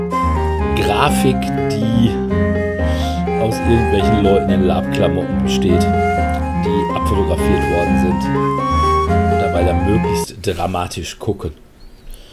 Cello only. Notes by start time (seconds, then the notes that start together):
0.23 D#2
0.59 C#2
1.07 C2
1.44 C#3
1.93 C2
2.29 F2
2.79 D#2
3.15 F3
3.63 D#2
3.99 C#2
4.47 C2
4.83 C#3
5.32 C2
5.68 F2
6.16 D#2
6.53 F3
7.01 D#2
7.38 C#2
7.86 C2
8.22 C#3
8.70 D#2
9.07 F2
9.54 D#2
9.91 F3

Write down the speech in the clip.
Grafik, die aus irgendwelchen Leuten in Labklamotten besteht, die abfotografiert worden sind und dabei dann möglichst dramatisch gucken.